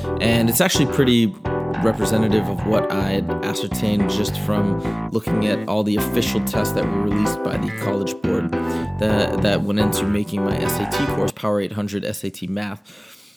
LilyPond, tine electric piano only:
\new Staff \with { instrumentName = "Tine electric piano" } { \time 4/4 \key e \minor \tempo 4 = 106 << { r1 | r1 | r1 | r2. g''16 a''8. |
r1 | } \\ { <d' fis' g' b'>8 r8. <d' fis' g' b'>8 r8. <d' fis' g' b'>8 r8 <d' fis' g' b'>8 | r8. <d' fis' g' d''>8 r8 <d' fis' g' b'>8 r8. <d' fis' g' b'>8 r8 | <c' e' g' b'>8 r8. <c' e' g' b'>8 r8. <c' e' g' c''>8 r8 <c' e' g' b'>8 | r8. <c' e' g' b'>8 r8 <c' e' g' b'>8 r8. <c' e' g' b'>8 r8 |
<d' fis' g' b'>8 r8. <d' fis' g' b'>8 r8 <d' fis' g' b'>8 r8. <d' fis' g' b'>8 | } >> }